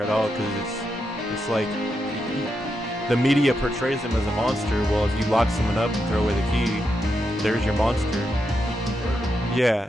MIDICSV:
0, 0, Header, 1, 5, 480
1, 0, Start_track
1, 0, Tempo, 365186
1, 1563, Time_signature, 4, 2, 24, 8
1, 12600, End_track
2, 0, Start_track
2, 0, Title_t, "Lead electric guitar"
2, 0, Program_c, 0, 29
2, 113, Note_on_c, 0, 72, 98
2, 119, Note_on_c, 0, 60, 83
2, 567, Note_off_c, 0, 60, 0
2, 596, Note_on_c, 0, 70, 97
2, 608, Note_on_c, 0, 58, 77
2, 612, Note_off_c, 0, 72, 0
2, 1269, Note_off_c, 0, 70, 0
2, 1275, Note_off_c, 0, 58, 0
2, 1557, Note_on_c, 0, 75, 107
2, 1562, Note_on_c, 0, 63, 76
2, 2008, Note_off_c, 0, 63, 0
2, 2014, Note_off_c, 0, 75, 0
2, 2028, Note_on_c, 0, 63, 73
2, 2033, Note_on_c, 0, 75, 96
2, 2258, Note_off_c, 0, 63, 0
2, 2283, Note_off_c, 0, 75, 0
2, 2285, Note_on_c, 0, 72, 91
2, 2292, Note_on_c, 0, 60, 77
2, 2507, Note_off_c, 0, 72, 0
2, 2510, Note_off_c, 0, 60, 0
2, 2529, Note_on_c, 0, 60, 77
2, 2535, Note_on_c, 0, 72, 82
2, 2749, Note_off_c, 0, 60, 0
2, 2761, Note_on_c, 0, 58, 72
2, 2769, Note_off_c, 0, 72, 0
2, 2769, Note_on_c, 0, 70, 71
2, 2986, Note_off_c, 0, 58, 0
2, 2996, Note_on_c, 0, 60, 66
2, 2999, Note_off_c, 0, 70, 0
2, 3004, Note_on_c, 0, 72, 77
2, 3222, Note_off_c, 0, 60, 0
2, 3230, Note_on_c, 0, 62, 75
2, 3240, Note_on_c, 0, 74, 103
2, 3250, Note_off_c, 0, 72, 0
2, 3459, Note_off_c, 0, 62, 0
2, 3464, Note_off_c, 0, 74, 0
2, 3486, Note_on_c, 0, 65, 77
2, 3491, Note_on_c, 0, 77, 89
2, 3708, Note_off_c, 0, 65, 0
2, 3722, Note_off_c, 0, 77, 0
2, 3725, Note_on_c, 0, 65, 71
2, 3738, Note_on_c, 0, 77, 88
2, 5110, Note_off_c, 0, 65, 0
2, 5116, Note_off_c, 0, 77, 0
2, 5621, Note_on_c, 0, 80, 105
2, 5636, Note_on_c, 0, 68, 86
2, 5861, Note_off_c, 0, 68, 0
2, 5861, Note_on_c, 0, 65, 88
2, 5867, Note_off_c, 0, 80, 0
2, 5867, Note_on_c, 0, 77, 98
2, 6086, Note_off_c, 0, 65, 0
2, 6091, Note_on_c, 0, 63, 91
2, 6101, Note_on_c, 0, 75, 109
2, 6119, Note_off_c, 0, 77, 0
2, 6551, Note_off_c, 0, 63, 0
2, 6556, Note_off_c, 0, 75, 0
2, 6581, Note_on_c, 0, 63, 75
2, 6596, Note_on_c, 0, 75, 97
2, 6813, Note_off_c, 0, 63, 0
2, 6822, Note_off_c, 0, 75, 0
2, 6834, Note_on_c, 0, 63, 80
2, 6841, Note_on_c, 0, 75, 86
2, 7061, Note_off_c, 0, 63, 0
2, 7067, Note_on_c, 0, 62, 84
2, 7071, Note_off_c, 0, 75, 0
2, 7076, Note_on_c, 0, 74, 109
2, 7294, Note_off_c, 0, 74, 0
2, 7296, Note_off_c, 0, 62, 0
2, 7310, Note_on_c, 0, 62, 82
2, 7314, Note_on_c, 0, 74, 90
2, 7539, Note_off_c, 0, 62, 0
2, 7562, Note_off_c, 0, 74, 0
2, 7562, Note_on_c, 0, 58, 72
2, 7570, Note_on_c, 0, 70, 72
2, 7785, Note_off_c, 0, 58, 0
2, 7786, Note_off_c, 0, 70, 0
2, 7802, Note_on_c, 0, 60, 85
2, 7802, Note_on_c, 0, 72, 89
2, 8248, Note_off_c, 0, 60, 0
2, 8280, Note_on_c, 0, 58, 75
2, 8292, Note_on_c, 0, 70, 83
2, 8293, Note_off_c, 0, 72, 0
2, 8951, Note_off_c, 0, 58, 0
2, 8954, Note_off_c, 0, 70, 0
2, 9249, Note_on_c, 0, 63, 77
2, 9258, Note_on_c, 0, 75, 80
2, 9692, Note_off_c, 0, 63, 0
2, 9701, Note_off_c, 0, 75, 0
2, 9721, Note_on_c, 0, 63, 76
2, 9721, Note_on_c, 0, 75, 93
2, 9941, Note_off_c, 0, 75, 0
2, 9944, Note_off_c, 0, 63, 0
2, 9987, Note_on_c, 0, 60, 73
2, 9993, Note_on_c, 0, 72, 96
2, 10197, Note_off_c, 0, 60, 0
2, 10200, Note_off_c, 0, 72, 0
2, 10218, Note_on_c, 0, 60, 72
2, 10237, Note_on_c, 0, 72, 104
2, 10432, Note_off_c, 0, 60, 0
2, 10466, Note_on_c, 0, 58, 67
2, 10473, Note_off_c, 0, 72, 0
2, 10473, Note_on_c, 0, 70, 83
2, 10677, Note_off_c, 0, 58, 0
2, 10693, Note_on_c, 0, 60, 74
2, 10698, Note_off_c, 0, 70, 0
2, 10704, Note_on_c, 0, 72, 82
2, 10910, Note_off_c, 0, 60, 0
2, 10938, Note_off_c, 0, 72, 0
2, 10946, Note_on_c, 0, 62, 74
2, 10953, Note_on_c, 0, 74, 91
2, 11157, Note_off_c, 0, 62, 0
2, 11158, Note_off_c, 0, 74, 0
2, 11163, Note_on_c, 0, 77, 93
2, 11169, Note_on_c, 0, 65, 65
2, 11388, Note_off_c, 0, 65, 0
2, 11390, Note_on_c, 0, 58, 64
2, 11398, Note_on_c, 0, 70, 71
2, 11408, Note_off_c, 0, 77, 0
2, 12600, Note_off_c, 0, 58, 0
2, 12600, Note_off_c, 0, 70, 0
2, 12600, End_track
3, 0, Start_track
3, 0, Title_t, "Distorted electric guitar"
3, 0, Program_c, 1, 30
3, 97, Note_on_c, 1, 46, 94
3, 106, Note_on_c, 1, 53, 91
3, 111, Note_on_c, 1, 58, 101
3, 329, Note_off_c, 1, 46, 0
3, 341, Note_off_c, 1, 53, 0
3, 343, Note_off_c, 1, 58, 0
3, 345, Note_on_c, 1, 46, 82
3, 356, Note_on_c, 1, 53, 79
3, 359, Note_on_c, 1, 58, 88
3, 560, Note_off_c, 1, 46, 0
3, 570, Note_off_c, 1, 58, 0
3, 572, Note_off_c, 1, 53, 0
3, 575, Note_on_c, 1, 46, 84
3, 585, Note_on_c, 1, 58, 96
3, 588, Note_on_c, 1, 53, 96
3, 796, Note_off_c, 1, 46, 0
3, 804, Note_off_c, 1, 53, 0
3, 811, Note_off_c, 1, 58, 0
3, 812, Note_on_c, 1, 46, 88
3, 820, Note_on_c, 1, 53, 90
3, 827, Note_on_c, 1, 58, 96
3, 1042, Note_off_c, 1, 46, 0
3, 1052, Note_off_c, 1, 53, 0
3, 1053, Note_off_c, 1, 58, 0
3, 1058, Note_on_c, 1, 46, 112
3, 1067, Note_on_c, 1, 53, 107
3, 1069, Note_on_c, 1, 58, 121
3, 1283, Note_off_c, 1, 46, 0
3, 1297, Note_off_c, 1, 53, 0
3, 1297, Note_off_c, 1, 58, 0
3, 1299, Note_on_c, 1, 46, 80
3, 1312, Note_on_c, 1, 58, 90
3, 1313, Note_on_c, 1, 53, 96
3, 1526, Note_off_c, 1, 46, 0
3, 1532, Note_on_c, 1, 44, 86
3, 1538, Note_off_c, 1, 53, 0
3, 1543, Note_off_c, 1, 58, 0
3, 1544, Note_on_c, 1, 51, 87
3, 1550, Note_on_c, 1, 56, 94
3, 1767, Note_off_c, 1, 44, 0
3, 1772, Note_off_c, 1, 51, 0
3, 1782, Note_off_c, 1, 56, 0
3, 1783, Note_on_c, 1, 44, 91
3, 1788, Note_on_c, 1, 51, 100
3, 1798, Note_on_c, 1, 56, 101
3, 2014, Note_off_c, 1, 44, 0
3, 2015, Note_off_c, 1, 51, 0
3, 2021, Note_off_c, 1, 56, 0
3, 2029, Note_on_c, 1, 44, 106
3, 2031, Note_on_c, 1, 51, 96
3, 2037, Note_on_c, 1, 56, 98
3, 2249, Note_off_c, 1, 44, 0
3, 2256, Note_off_c, 1, 51, 0
3, 2260, Note_off_c, 1, 56, 0
3, 2265, Note_on_c, 1, 44, 88
3, 2272, Note_on_c, 1, 51, 82
3, 2275, Note_on_c, 1, 56, 106
3, 2482, Note_off_c, 1, 44, 0
3, 2490, Note_off_c, 1, 51, 0
3, 2494, Note_off_c, 1, 56, 0
3, 2497, Note_on_c, 1, 44, 105
3, 2506, Note_on_c, 1, 51, 99
3, 2510, Note_on_c, 1, 56, 98
3, 2729, Note_off_c, 1, 44, 0
3, 2740, Note_off_c, 1, 51, 0
3, 2742, Note_off_c, 1, 56, 0
3, 2745, Note_on_c, 1, 44, 83
3, 2756, Note_on_c, 1, 51, 79
3, 2758, Note_on_c, 1, 56, 98
3, 2964, Note_off_c, 1, 44, 0
3, 2977, Note_off_c, 1, 51, 0
3, 2980, Note_off_c, 1, 56, 0
3, 2980, Note_on_c, 1, 44, 108
3, 2993, Note_on_c, 1, 51, 109
3, 2996, Note_on_c, 1, 56, 127
3, 3215, Note_off_c, 1, 44, 0
3, 3221, Note_on_c, 1, 46, 93
3, 3222, Note_off_c, 1, 51, 0
3, 3224, Note_off_c, 1, 56, 0
3, 3227, Note_on_c, 1, 53, 96
3, 3233, Note_on_c, 1, 58, 102
3, 3464, Note_off_c, 1, 46, 0
3, 3467, Note_off_c, 1, 53, 0
3, 3471, Note_off_c, 1, 58, 0
3, 3480, Note_on_c, 1, 46, 89
3, 3483, Note_on_c, 1, 53, 94
3, 3487, Note_on_c, 1, 58, 106
3, 3700, Note_off_c, 1, 46, 0
3, 3707, Note_off_c, 1, 53, 0
3, 3714, Note_off_c, 1, 58, 0
3, 3715, Note_on_c, 1, 46, 90
3, 3723, Note_on_c, 1, 53, 83
3, 3730, Note_on_c, 1, 58, 109
3, 3939, Note_off_c, 1, 46, 0
3, 3939, Note_off_c, 1, 53, 0
3, 3948, Note_off_c, 1, 58, 0
3, 3954, Note_on_c, 1, 53, 91
3, 3955, Note_on_c, 1, 46, 80
3, 3964, Note_on_c, 1, 58, 91
3, 4176, Note_off_c, 1, 46, 0
3, 4186, Note_off_c, 1, 53, 0
3, 4189, Note_off_c, 1, 58, 0
3, 4192, Note_on_c, 1, 46, 88
3, 4201, Note_on_c, 1, 53, 89
3, 4205, Note_on_c, 1, 58, 106
3, 4414, Note_off_c, 1, 46, 0
3, 4425, Note_off_c, 1, 53, 0
3, 4430, Note_on_c, 1, 46, 85
3, 4431, Note_off_c, 1, 58, 0
3, 4440, Note_on_c, 1, 53, 95
3, 4447, Note_on_c, 1, 58, 91
3, 4657, Note_off_c, 1, 46, 0
3, 4662, Note_off_c, 1, 53, 0
3, 4672, Note_off_c, 1, 58, 0
3, 4673, Note_on_c, 1, 46, 86
3, 4677, Note_on_c, 1, 53, 80
3, 4688, Note_on_c, 1, 58, 99
3, 4900, Note_off_c, 1, 46, 0
3, 4906, Note_off_c, 1, 53, 0
3, 4908, Note_off_c, 1, 58, 0
3, 4915, Note_on_c, 1, 46, 103
3, 4922, Note_on_c, 1, 53, 122
3, 4923, Note_on_c, 1, 58, 117
3, 5136, Note_off_c, 1, 46, 0
3, 5148, Note_off_c, 1, 53, 0
3, 5148, Note_off_c, 1, 58, 0
3, 5152, Note_on_c, 1, 46, 81
3, 5163, Note_on_c, 1, 53, 87
3, 5163, Note_on_c, 1, 58, 94
3, 5382, Note_off_c, 1, 46, 0
3, 5388, Note_off_c, 1, 53, 0
3, 5388, Note_off_c, 1, 58, 0
3, 5388, Note_on_c, 1, 44, 89
3, 5398, Note_on_c, 1, 56, 99
3, 5399, Note_on_c, 1, 51, 96
3, 5621, Note_off_c, 1, 44, 0
3, 5627, Note_off_c, 1, 51, 0
3, 5636, Note_on_c, 1, 44, 89
3, 5638, Note_off_c, 1, 56, 0
3, 5643, Note_on_c, 1, 51, 84
3, 5654, Note_on_c, 1, 56, 105
3, 5857, Note_off_c, 1, 44, 0
3, 5861, Note_off_c, 1, 51, 0
3, 5866, Note_off_c, 1, 56, 0
3, 5872, Note_on_c, 1, 44, 89
3, 5877, Note_on_c, 1, 51, 90
3, 5881, Note_on_c, 1, 56, 105
3, 6099, Note_off_c, 1, 44, 0
3, 6103, Note_off_c, 1, 51, 0
3, 6107, Note_off_c, 1, 56, 0
3, 6115, Note_on_c, 1, 44, 80
3, 6119, Note_on_c, 1, 51, 89
3, 6123, Note_on_c, 1, 56, 83
3, 6329, Note_off_c, 1, 44, 0
3, 6342, Note_off_c, 1, 51, 0
3, 6345, Note_on_c, 1, 44, 94
3, 6351, Note_off_c, 1, 56, 0
3, 6358, Note_on_c, 1, 51, 90
3, 6367, Note_on_c, 1, 56, 96
3, 6575, Note_off_c, 1, 44, 0
3, 6585, Note_off_c, 1, 51, 0
3, 6587, Note_off_c, 1, 56, 0
3, 6591, Note_on_c, 1, 44, 82
3, 6601, Note_on_c, 1, 51, 84
3, 6602, Note_on_c, 1, 56, 93
3, 6813, Note_off_c, 1, 44, 0
3, 6815, Note_off_c, 1, 51, 0
3, 6824, Note_off_c, 1, 56, 0
3, 6828, Note_on_c, 1, 44, 100
3, 6831, Note_on_c, 1, 51, 110
3, 6840, Note_on_c, 1, 56, 127
3, 7060, Note_off_c, 1, 44, 0
3, 7061, Note_off_c, 1, 51, 0
3, 7065, Note_off_c, 1, 56, 0
3, 7067, Note_on_c, 1, 46, 89
3, 7074, Note_on_c, 1, 58, 99
3, 7076, Note_on_c, 1, 53, 105
3, 7287, Note_off_c, 1, 46, 0
3, 7299, Note_off_c, 1, 53, 0
3, 7302, Note_on_c, 1, 46, 89
3, 7303, Note_off_c, 1, 58, 0
3, 7314, Note_on_c, 1, 53, 91
3, 7319, Note_on_c, 1, 58, 100
3, 7541, Note_off_c, 1, 46, 0
3, 7554, Note_off_c, 1, 53, 0
3, 7557, Note_on_c, 1, 46, 90
3, 7558, Note_off_c, 1, 58, 0
3, 7569, Note_on_c, 1, 53, 96
3, 7574, Note_on_c, 1, 58, 90
3, 7790, Note_off_c, 1, 46, 0
3, 7797, Note_off_c, 1, 53, 0
3, 7806, Note_off_c, 1, 58, 0
3, 7806, Note_on_c, 1, 46, 97
3, 7813, Note_on_c, 1, 53, 95
3, 7822, Note_on_c, 1, 58, 111
3, 8010, Note_off_c, 1, 46, 0
3, 8024, Note_off_c, 1, 53, 0
3, 8025, Note_off_c, 1, 58, 0
3, 8026, Note_on_c, 1, 46, 83
3, 8040, Note_on_c, 1, 53, 89
3, 8041, Note_on_c, 1, 58, 106
3, 8251, Note_off_c, 1, 46, 0
3, 8262, Note_off_c, 1, 53, 0
3, 8267, Note_on_c, 1, 46, 80
3, 8271, Note_off_c, 1, 58, 0
3, 8277, Note_on_c, 1, 53, 89
3, 8287, Note_on_c, 1, 58, 107
3, 8492, Note_off_c, 1, 46, 0
3, 8506, Note_off_c, 1, 53, 0
3, 8506, Note_off_c, 1, 58, 0
3, 8507, Note_on_c, 1, 46, 87
3, 8522, Note_on_c, 1, 53, 100
3, 8522, Note_on_c, 1, 58, 94
3, 8732, Note_off_c, 1, 46, 0
3, 8738, Note_off_c, 1, 53, 0
3, 8747, Note_off_c, 1, 58, 0
3, 8747, Note_on_c, 1, 46, 104
3, 8754, Note_on_c, 1, 53, 124
3, 8763, Note_on_c, 1, 58, 123
3, 8976, Note_off_c, 1, 46, 0
3, 8984, Note_off_c, 1, 53, 0
3, 8992, Note_on_c, 1, 46, 73
3, 8994, Note_off_c, 1, 58, 0
3, 8999, Note_on_c, 1, 53, 102
3, 9010, Note_on_c, 1, 58, 92
3, 9221, Note_off_c, 1, 46, 0
3, 9225, Note_off_c, 1, 53, 0
3, 9230, Note_off_c, 1, 58, 0
3, 9238, Note_on_c, 1, 44, 83
3, 9241, Note_on_c, 1, 51, 101
3, 9246, Note_on_c, 1, 56, 108
3, 9455, Note_off_c, 1, 44, 0
3, 9470, Note_off_c, 1, 51, 0
3, 9471, Note_on_c, 1, 44, 94
3, 9476, Note_off_c, 1, 56, 0
3, 9486, Note_on_c, 1, 51, 91
3, 9492, Note_on_c, 1, 56, 116
3, 9691, Note_off_c, 1, 44, 0
3, 9702, Note_off_c, 1, 51, 0
3, 9703, Note_off_c, 1, 56, 0
3, 9707, Note_on_c, 1, 44, 90
3, 9717, Note_on_c, 1, 51, 98
3, 9719, Note_on_c, 1, 56, 106
3, 9941, Note_off_c, 1, 44, 0
3, 9947, Note_off_c, 1, 51, 0
3, 9956, Note_off_c, 1, 56, 0
3, 9957, Note_on_c, 1, 44, 92
3, 9963, Note_on_c, 1, 51, 89
3, 9972, Note_on_c, 1, 56, 89
3, 10186, Note_off_c, 1, 44, 0
3, 10194, Note_off_c, 1, 51, 0
3, 10199, Note_off_c, 1, 56, 0
3, 10202, Note_on_c, 1, 44, 93
3, 10210, Note_on_c, 1, 51, 99
3, 10214, Note_on_c, 1, 56, 99
3, 10422, Note_off_c, 1, 44, 0
3, 10429, Note_off_c, 1, 51, 0
3, 10437, Note_off_c, 1, 56, 0
3, 10437, Note_on_c, 1, 44, 82
3, 10445, Note_on_c, 1, 51, 96
3, 10453, Note_on_c, 1, 56, 101
3, 10655, Note_off_c, 1, 44, 0
3, 10670, Note_on_c, 1, 44, 118
3, 10671, Note_off_c, 1, 51, 0
3, 10676, Note_off_c, 1, 56, 0
3, 10687, Note_on_c, 1, 51, 112
3, 10692, Note_on_c, 1, 56, 127
3, 10900, Note_off_c, 1, 44, 0
3, 10909, Note_off_c, 1, 51, 0
3, 10911, Note_off_c, 1, 56, 0
3, 10931, Note_on_c, 1, 46, 91
3, 10936, Note_on_c, 1, 53, 101
3, 10947, Note_on_c, 1, 58, 109
3, 11147, Note_off_c, 1, 46, 0
3, 11159, Note_off_c, 1, 53, 0
3, 11163, Note_on_c, 1, 46, 97
3, 11165, Note_off_c, 1, 58, 0
3, 11175, Note_on_c, 1, 53, 94
3, 11181, Note_on_c, 1, 58, 106
3, 11388, Note_off_c, 1, 46, 0
3, 11397, Note_off_c, 1, 53, 0
3, 11403, Note_on_c, 1, 46, 85
3, 11406, Note_off_c, 1, 58, 0
3, 11413, Note_on_c, 1, 53, 99
3, 11422, Note_on_c, 1, 58, 102
3, 11636, Note_off_c, 1, 46, 0
3, 11643, Note_off_c, 1, 53, 0
3, 11645, Note_off_c, 1, 58, 0
3, 11652, Note_on_c, 1, 46, 92
3, 11659, Note_on_c, 1, 53, 92
3, 11661, Note_on_c, 1, 58, 97
3, 11869, Note_off_c, 1, 46, 0
3, 11877, Note_off_c, 1, 53, 0
3, 11880, Note_off_c, 1, 58, 0
3, 11885, Note_on_c, 1, 46, 78
3, 11893, Note_on_c, 1, 53, 95
3, 11896, Note_on_c, 1, 58, 101
3, 12108, Note_off_c, 1, 46, 0
3, 12113, Note_off_c, 1, 53, 0
3, 12115, Note_off_c, 1, 58, 0
3, 12124, Note_on_c, 1, 46, 81
3, 12128, Note_on_c, 1, 53, 88
3, 12131, Note_on_c, 1, 58, 89
3, 12357, Note_off_c, 1, 46, 0
3, 12359, Note_off_c, 1, 53, 0
3, 12367, Note_off_c, 1, 58, 0
3, 12373, Note_on_c, 1, 46, 81
3, 12374, Note_on_c, 1, 53, 104
3, 12382, Note_on_c, 1, 58, 87
3, 12591, Note_off_c, 1, 46, 0
3, 12600, Note_off_c, 1, 53, 0
3, 12600, Note_off_c, 1, 58, 0
3, 12600, End_track
4, 0, Start_track
4, 0, Title_t, "Picked electric bass"
4, 0, Program_c, 2, 34
4, 5407, Note_on_c, 2, 32, 102
4, 5773, Note_off_c, 2, 32, 0
4, 5889, Note_on_c, 2, 32, 99
4, 6070, Note_off_c, 2, 32, 0
4, 6129, Note_on_c, 2, 32, 91
4, 6310, Note_off_c, 2, 32, 0
4, 6363, Note_on_c, 2, 32, 106
4, 6546, Note_off_c, 2, 32, 0
4, 6603, Note_on_c, 2, 32, 100
4, 6786, Note_off_c, 2, 32, 0
4, 6843, Note_on_c, 2, 32, 88
4, 7026, Note_off_c, 2, 32, 0
4, 7090, Note_on_c, 2, 34, 95
4, 7270, Note_off_c, 2, 34, 0
4, 7324, Note_on_c, 2, 34, 107
4, 7507, Note_off_c, 2, 34, 0
4, 7566, Note_on_c, 2, 34, 98
4, 7748, Note_off_c, 2, 34, 0
4, 7811, Note_on_c, 2, 34, 94
4, 8175, Note_off_c, 2, 34, 0
4, 8279, Note_on_c, 2, 34, 105
4, 8463, Note_off_c, 2, 34, 0
4, 8520, Note_on_c, 2, 34, 103
4, 8704, Note_off_c, 2, 34, 0
4, 8761, Note_on_c, 2, 34, 86
4, 8945, Note_off_c, 2, 34, 0
4, 9006, Note_on_c, 2, 34, 101
4, 9188, Note_off_c, 2, 34, 0
4, 9230, Note_on_c, 2, 32, 112
4, 9602, Note_off_c, 2, 32, 0
4, 9733, Note_on_c, 2, 32, 97
4, 9912, Note_off_c, 2, 32, 0
4, 9961, Note_on_c, 2, 32, 104
4, 10145, Note_off_c, 2, 32, 0
4, 10204, Note_on_c, 2, 32, 97
4, 10387, Note_off_c, 2, 32, 0
4, 10449, Note_on_c, 2, 32, 101
4, 10629, Note_off_c, 2, 32, 0
4, 10680, Note_on_c, 2, 32, 83
4, 10926, Note_off_c, 2, 32, 0
4, 10926, Note_on_c, 2, 34, 95
4, 11108, Note_off_c, 2, 34, 0
4, 11164, Note_on_c, 2, 34, 111
4, 11347, Note_off_c, 2, 34, 0
4, 11404, Note_on_c, 2, 34, 99
4, 11587, Note_off_c, 2, 34, 0
4, 11648, Note_on_c, 2, 34, 98
4, 12014, Note_off_c, 2, 34, 0
4, 12136, Note_on_c, 2, 34, 117
4, 12315, Note_off_c, 2, 34, 0
4, 12368, Note_on_c, 2, 34, 94
4, 12550, Note_off_c, 2, 34, 0
4, 12600, End_track
5, 0, Start_track
5, 0, Title_t, "Drums"
5, 5402, Note_on_c, 9, 49, 66
5, 5404, Note_on_c, 9, 36, 113
5, 5534, Note_off_c, 9, 49, 0
5, 5535, Note_off_c, 9, 36, 0
5, 5886, Note_on_c, 9, 49, 63
5, 5894, Note_on_c, 9, 38, 99
5, 6017, Note_off_c, 9, 49, 0
5, 6025, Note_off_c, 9, 38, 0
5, 6126, Note_on_c, 9, 36, 86
5, 6257, Note_off_c, 9, 36, 0
5, 6363, Note_on_c, 9, 36, 110
5, 6366, Note_on_c, 9, 49, 62
5, 6494, Note_off_c, 9, 36, 0
5, 6497, Note_off_c, 9, 49, 0
5, 6604, Note_on_c, 9, 36, 100
5, 6736, Note_off_c, 9, 36, 0
5, 6852, Note_on_c, 9, 49, 55
5, 6860, Note_on_c, 9, 38, 105
5, 6983, Note_off_c, 9, 49, 0
5, 6991, Note_off_c, 9, 38, 0
5, 7084, Note_on_c, 9, 36, 92
5, 7215, Note_off_c, 9, 36, 0
5, 7323, Note_on_c, 9, 36, 111
5, 7329, Note_on_c, 9, 49, 61
5, 7455, Note_off_c, 9, 36, 0
5, 7461, Note_off_c, 9, 49, 0
5, 7802, Note_on_c, 9, 49, 59
5, 7810, Note_on_c, 9, 38, 121
5, 7934, Note_off_c, 9, 49, 0
5, 7942, Note_off_c, 9, 38, 0
5, 8042, Note_on_c, 9, 36, 87
5, 8174, Note_off_c, 9, 36, 0
5, 8279, Note_on_c, 9, 36, 106
5, 8279, Note_on_c, 9, 49, 60
5, 8410, Note_off_c, 9, 36, 0
5, 8410, Note_off_c, 9, 49, 0
5, 8519, Note_on_c, 9, 36, 102
5, 8651, Note_off_c, 9, 36, 0
5, 8752, Note_on_c, 9, 49, 73
5, 8759, Note_on_c, 9, 38, 114
5, 8883, Note_off_c, 9, 49, 0
5, 8891, Note_off_c, 9, 38, 0
5, 8999, Note_on_c, 9, 36, 96
5, 9130, Note_off_c, 9, 36, 0
5, 9227, Note_on_c, 9, 49, 76
5, 9236, Note_on_c, 9, 36, 119
5, 9358, Note_off_c, 9, 49, 0
5, 9368, Note_off_c, 9, 36, 0
5, 9711, Note_on_c, 9, 49, 63
5, 9719, Note_on_c, 9, 38, 109
5, 9842, Note_off_c, 9, 49, 0
5, 9850, Note_off_c, 9, 38, 0
5, 9964, Note_on_c, 9, 36, 82
5, 10096, Note_off_c, 9, 36, 0
5, 10205, Note_on_c, 9, 49, 64
5, 10206, Note_on_c, 9, 36, 116
5, 10336, Note_off_c, 9, 49, 0
5, 10337, Note_off_c, 9, 36, 0
5, 10447, Note_on_c, 9, 36, 98
5, 10579, Note_off_c, 9, 36, 0
5, 10678, Note_on_c, 9, 49, 54
5, 10686, Note_on_c, 9, 38, 107
5, 10809, Note_off_c, 9, 49, 0
5, 10817, Note_off_c, 9, 38, 0
5, 10926, Note_on_c, 9, 36, 99
5, 11058, Note_off_c, 9, 36, 0
5, 11157, Note_on_c, 9, 49, 69
5, 11164, Note_on_c, 9, 36, 118
5, 11289, Note_off_c, 9, 49, 0
5, 11296, Note_off_c, 9, 36, 0
5, 11648, Note_on_c, 9, 49, 60
5, 11655, Note_on_c, 9, 38, 117
5, 11779, Note_off_c, 9, 49, 0
5, 11787, Note_off_c, 9, 38, 0
5, 11893, Note_on_c, 9, 36, 89
5, 12024, Note_off_c, 9, 36, 0
5, 12133, Note_on_c, 9, 36, 109
5, 12140, Note_on_c, 9, 38, 62
5, 12264, Note_off_c, 9, 36, 0
5, 12272, Note_off_c, 9, 38, 0
5, 12600, End_track
0, 0, End_of_file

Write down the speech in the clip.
at all because it's it's like the media portrays them as a monster. Well, if you lock someone up and throw away the key, there's your monster. you perverted it. Yeah,